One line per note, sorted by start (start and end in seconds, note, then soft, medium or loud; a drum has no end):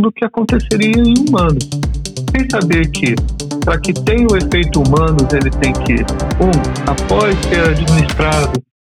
0.49 0.55 D3 medium
0.49 kick loud
0.49 closed hi-hat medium
0.60 closed hi-hat soft
0.71 0.78 D3 medium
0.71 closed hi-hat medium
0.82 0.92 D3 medium
0.82 closed hi-hat medium
0.93 1.00 A2 medium
0.93 kick loud
0.93 closed hi-hat soft
1.05 1.09 D3 medium
1.05 closed hi-hat soft
1.16 1.26 G3 medium
1.16 closed hi-hat medium
1.27 1.31 C3 loud
1.27 closed hi-hat medium
1.38 1.45 D3 medium
1.38 kick loud
1.38 closed hi-hat soft
1.49 closed hi-hat soft
1.61 1.67 D3 medium
1.61 closed hi-hat medium
1.72 1.82 D3 loud
1.72 closed hi-hat medium
1.83 1.90 A2 medium
1.83 kick loud
1.83 closed hi-hat medium
1.94 1.98 D3 medium
1.94 closed hi-hat soft
2.05 2.15 G3 medium
2.05 closed hi-hat medium
2.17 2.21 C3 loud
2.17 closed hi-hat medium
2.28 2.34 D3 medium
2.28 kick loud
2.28 closed hi-hat soft
2.39 closed hi-hat soft
2.50 2.57 D3 medium
2.50 closed hi-hat medium
2.61 2.71 D3 loud
2.61 closed hi-hat medium
2.73 2.79 A2 medium
2.73 kick loud
2.73 closed hi-hat soft
2.84 2.88 D3 medium
2.84 closed hi-hat soft
2.95 3.05 G3 medium
2.95 closed hi-hat medium
3.06 3.10 C3 loud
3.06 closed hi-hat medium
3.17 3.24 D3 medium
3.17 kick loud
3.17 closed hi-hat medium
3.29 closed hi-hat soft
3.40 3.46 D3 medium
3.40 closed hi-hat medium
3.51 3.61 D3 loud
3.51 closed hi-hat soft
3.62 3.69 A2 medium
3.62 kick loud
3.62 closed hi-hat medium
3.73 3.77 D3 medium
3.73 closed hi-hat soft
3.84 3.95 G3 medium
3.84 closed hi-hat medium
3.96 4.00 C3 loud
3.96 closed hi-hat medium
4.07 4.14 D3 medium
4.07 7.62 E3 medium
4.07 7.62 G3 medium
4.07 7.62 C4 medium
4.07 7.62 D4 medium
4.07 7.62 G4 medium
4.07 kick loud
4.07 closed hi-hat soft
4.07 riser medium
4.18 4.25 C2 medium
4.18 closed hi-hat soft
4.29 4.36 C2 loud
4.29 4.36 D3 medium
4.29 closed hi-hat medium
4.40 4.48 C2 medium
4.40 4.51 D3 loud
4.40 closed hi-hat soft
4.52 4.58 A2 medium
4.52 kick loud
4.52 closed hi-hat soft
4.63 4.70 C2 medium
4.63 4.67 D3 medium
4.63 closed hi-hat soft
4.74 4.81 C2 loud
4.74 4.84 G3 medium
4.74 closed hi-hat medium
4.85 4.92 C2 medium
4.85 4.89 C3 loud
4.85 closed hi-hat soft
4.96 5.03 D3 medium
4.96 kick loud
4.96 closed hi-hat soft
5.08 5.15 C2 medium
5.08 closed hi-hat soft
5.19 5.26 C2 loud
5.19 5.26 D3 medium
5.19 closed hi-hat medium
5.30 5.37 C2 medium
5.30 5.40 D3 loud
5.30 closed hi-hat soft
5.41 5.48 A2 medium
5.41 kick loud
5.41 closed hi-hat medium
5.52 5.59 C2 medium
5.52 5.56 D3 medium
5.52 closed hi-hat soft
5.64 5.71 C2 medium
5.64 5.74 G3 medium
5.64 closed hi-hat medium
5.75 5.82 C2 medium
5.75 5.79 C3 loud
5.75 closed hi-hat soft
5.86 5.93 D3 medium
5.86 kick loud
5.86 closed hi-hat soft
5.97 6.04 C2 medium
5.97 closed hi-hat soft
6.08 6.15 C2 loud
6.08 6.15 D3 medium
6.08 closed hi-hat medium
6.20 6.27 C2 medium
6.20 6.30 D3 loud
6.20 closed hi-hat soft
6.31 6.38 A2 medium
6.31 kick loud
6.31 closed hi-hat soft
6.42 6.49 C2 medium
6.42 6.46 D3 medium
6.42 closed hi-hat soft
6.53 6.60 C2 loud
6.53 6.63 G3 medium
6.53 closed hi-hat medium
6.64 6.71 C2 medium
6.64 6.69 C3 loud
6.64 closed hi-hat soft
6.76 6.82 D3 medium
6.76 closed hi-hat soft
6.87 6.94 C2 medium
6.87 closed hi-hat soft
6.98 7.05 C2 medium
6.98 7.05 G3 medium
6.98 closed hi-hat medium
7.09 7.16 C2 medium
7.09 7.19 D3 medium
7.09 closed hi-hat soft
7.21 7.24 D3 medium
7.21 closed hi-hat soft
7.32 7.39 C2 medium
7.32 7.38 D3 medium
7.32 closed hi-hat soft
7.43 7.50 C2 loud
7.43 7.53 D3 medium
7.43 closed hi-hat medium
7.54 7.61 C2 medium
7.54 7.58 D4 medium
7.54 closed hi-hat soft
7.65 7.72 D3 medium
7.65 8.58 D3 medium
7.65 8.58 F3 medium
7.65 8.58 A3 medium
7.65 8.58 F4 medium
7.65 8.58 A4 medium
7.65 kick loud
7.65 closed hi-hat medium
7.76 7.83 D2 medium
7.76 closed hi-hat soft
7.88 7.95 D2 loud
7.88 7.94 D3 medium
7.88 open hi-hat loud
7.99 8.06 D2 medium
7.99 8.09 D3 loud
7.99 closed hi-hat medium
8.10 8.17 A2 medium
8.10 kick loud
8.10 clap loud
8.10 closed hi-hat medium
8.21 8.28 D2 medium
8.21 8.25 D3 medium
8.21 closed hi-hat soft
8.32 8.39 D2 loud
8.32 8.42 G3 medium
8.32 open hi-hat loud
8.44 8.51 D2 medium
8.44 8.48 C3 loud
8.44 closed hi-hat medium
8.55 kick loud
8.55 closed hi-hat medium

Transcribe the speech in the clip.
do que aconteceria em humanos. Sem saber que, para que tenha o efeito humanos, ele tem que, um, após ser administrado,